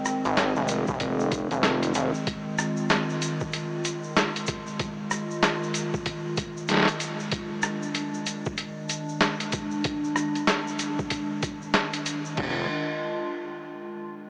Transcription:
0.00 12.33 D#3 medium
0.00 12.33 G#3 medium
0.00 2.27 C4 medium
0.05 cross-stick soft
0.05 shaker loud
0.25 0.54 G#1 medium
0.25 closed hi-hat soft
0.25 shaker soft
0.37 snare loud
0.37 closed hi-hat medium
0.37 shaker medium
0.56 0.85 F1 medium
0.56 shaker soft
0.68 closed hi-hat medium
0.68 shaker medium
0.87 1.48 F1 loud
0.87 kick loud
0.87 shaker soft
1.00 kick medium
1.00 closed hi-hat medium
1.00 shaker medium
1.20 shaker soft
1.32 kick loud
1.32 closed hi-hat medium
1.32 shaker medium
1.51 1.93 F1 loud
1.51 closed hi-hat soft
1.51 shaker soft
1.63 snare loud
1.63 closed hi-hat medium
1.63 shaker soft
1.83 closed hi-hat medium
1.83 shaker soft
1.94 2.12 F1 loud
1.94 closed hi-hat medium
1.94 shaker medium
2.14 shaker soft
2.27 7.32 F4 medium
2.27 kick loud
2.27 closed hi-hat medium
2.27 shaker soft
2.58 cross-stick soft
2.58 shaker medium
2.77 shaker soft
2.90 snare loud
2.90 closed hi-hat medium
2.90 shaker medium
3.10 shaker soft
3.22 closed hi-hat medium
3.22 shaker loud
3.40 kick loud
3.40 shaker soft
3.52 closed hi-hat medium
3.52 shaker soft
3.85 closed hi-hat medium
3.85 shaker medium
4.03 shaker soft
4.17 snare loud
4.17 closed hi-hat medium
4.17 shaker medium
4.36 closed hi-hat medium
4.36 shaker soft
4.47 kick loud
4.47 closed hi-hat medium
4.47 shaker loud
4.67 shaker soft
4.79 kick loud
4.79 closed hi-hat medium
4.79 shaker soft
5.11 cross-stick medium
5.11 shaker medium
5.31 shaker soft
5.43 snare loud
5.43 closed hi-hat medium
5.43 shaker medium
5.63 shaker soft
5.74 closed hi-hat medium
5.74 shaker medium
5.94 kick loud
5.94 shaker soft
6.06 kick medium
6.06 closed hi-hat medium
6.06 shaker medium
6.37 kick loud
6.37 closed hi-hat medium
6.37 shaker medium
6.57 shaker soft
6.68 snare soft
6.68 closed hi-hat medium
6.68 shaker medium
6.71 snare medium
6.74 snare medium
6.77 snare medium
6.80 snare medium
6.83 snare medium
6.85 snare medium
6.85 closed hi-hat medium
6.85 shaker soft
7.00 closed hi-hat medium
7.00 shaker medium
7.20 shaker soft
7.32 12.37 D4 medium
7.32 kick loud
7.32 closed hi-hat medium
7.32 shaker soft
7.62 cross-stick medium
7.62 shaker medium
7.82 shaker soft
7.95 closed hi-hat medium
7.95 shaker soft
8.14 shaker soft
8.26 closed hi-hat medium
8.26 shaker medium
8.45 kick loud
8.45 shaker soft
8.57 closed hi-hat medium
8.57 shaker soft
8.89 closed hi-hat medium
8.89 shaker medium
9.09 shaker soft
9.21 snare loud
9.21 closed hi-hat medium
9.21 shaker medium
9.40 closed hi-hat medium
9.40 shaker soft
9.52 kick loud
9.52 closed hi-hat medium
9.52 shaker medium
9.71 shaker soft
9.84 kick loud
9.84 closed hi-hat medium
9.84 shaker medium
10.04 shaker soft
10.16 cross-stick medium
10.16 shaker medium
10.35 closed hi-hat soft
10.35 shaker soft
10.47 snare loud
10.47 closed hi-hat medium
10.47 shaker medium
10.67 shaker soft
10.79 closed hi-hat medium
10.79 shaker medium
10.99 kick loud
10.99 shaker soft
11.10 kick medium
11.10 closed hi-hat medium
11.10 shaker soft
11.43 kick loud
11.43 closed hi-hat medium
11.43 shaker medium
11.62 shaker soft
11.74 snare loud
11.74 closed hi-hat medium
11.74 shaker soft
11.93 closed hi-hat medium
11.93 shaker soft
12.06 closed hi-hat medium
12.06 shaker medium
12.25 shaker soft
12.37 12.67 F1 loud
12.37 kick loud
12.37 crash medium

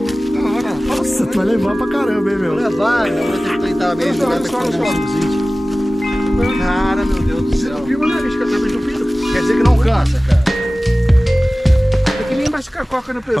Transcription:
0.03 1.36 A#3 medium
0.03 0.85 C4 medium
0.07 0.85 D#4 medium
0.07 0.88 G4 medium
0.86 1.24 D#4 soft
0.86 1.24 C5 medium
1.26 1.49 C4 soft
1.26 1.49 G#4 medium
1.51 1.88 G4 medium
1.63 2.44 B3 medium
1.63 2.45 D4 medium
1.67 2.46 F4 medium
1.67 2.47 G#4 medium
2.46 2.69 B3 soft
2.46 2.69 G4 medium
2.70 2.85 D4 medium
2.70 2.85 B4 medium
2.85 3.09 F4 medium
2.85 3.09 D5 medium
3.11 3.49 G#4 soft
3.11 3.48 F5 medium
3.21 4.55 A#3 medium
3.21 4.56 D4 medium
3.21 4.56 D#4 medium
3.26 4.57 F4 medium
3.26 4.58 G4 medium
4.83 5.85 G#3 medium
4.83 5.86 C4 medium
4.87 5.87 D#4 medium
4.87 5.89 G4 medium
6.02 6.38 G#3 medium
6.02 6.39 C4 medium
6.06 6.40 D#4 medium
6.06 6.41 G4 medium
6.43 7.76 A#3 medium
6.43 6.53 B3 medium
6.47 7.78 D#4 medium
6.47 7.79 G4 medium
6.52 7.80 C4 medium
8.03 9.05 B3 medium
8.03 9.06 D4 medium
8.07 9.07 F4 medium
8.07 9.08 G#4 medium
9.23 9.58 B3 medium
9.23 9.59 D4 medium
9.27 9.60 F4 medium
9.27 9.62 G#4 medium
9.65 10.42 C2 medium
9.65 kick loud
9.65 closed hi-hat medium
10.06 closed hi-hat medium
10.31 kick medium
10.31 closed hi-hat soft
10.46 11.29 A#4 medium
10.46 snare loud
10.46 clap medium
10.46 closed hi-hat medium
10.86 11.23 A#1 medium
10.86 closed hi-hat medium
11.09 kick medium
11.26 11.49 F1 medium
11.26 12.48 C5 medium
11.26 closed hi-hat medium
11.51 muted fingered electric bass stroke soft
11.66 12.03 G1 medium
11.66 kick medium
11.66 closed hi-hat medium
11.92 closed hi-hat soft
12.07 snare loud
12.07 clap medium
12.07 closed hi-hat medium
12.32 snare soft

